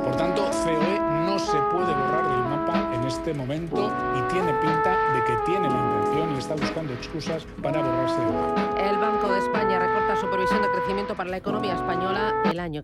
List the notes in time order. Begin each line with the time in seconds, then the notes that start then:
Already playing: D2 D3 F#3 A3 C#4 E4
0.52 E4
0.81 brush sweep, snare, hi-hat pedal
1.46 G#4
1.77 A1 G#3 C#4 F#4, brush sweep
2.45 E4
2.74 brush sweep, snare, hi-hat pedal
3.40 muted upright bass stroke
3.70 B1 D3 A3 B3 C#4 F#4, brush sweep
4.41 A4
4.66 brush sweep, snare, hi-hat pedal
5.39 G#4
5.62 E2 E3 G#3 B3, brush sweep
5.66 D4 F#4
6.61 brush sweep, snare, hi-hat pedal
7.26 A#1, snare
7.58 A1, brush sweep
7.64 E4
8.24 E3 A3 B3
8.29 C#4 G#4 B4
8.56 brush sweep, snare, hi-hat pedal
9.21 A3 B3 F#4
9.28 B4
9.53 E1, brush sweep, snare
9.57 A4
10.22 B4
10.51 brush sweep, snare, hi-hat pedal
11.17 muted upright bass stroke
11.46 B1 D3 A3 B3 C#4 F#4, brush sweep
11.50 F#4
12.16 A4
12.44 brush sweep, snare, hi-hat pedal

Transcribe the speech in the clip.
Por tanto, COE no se puede borrar del mapa en este momento y tiene pinta de que tiene la intención y está buscando excusas para borrarse del mapa. El Banco de España recorta su previsión de crecimiento para la economía española el año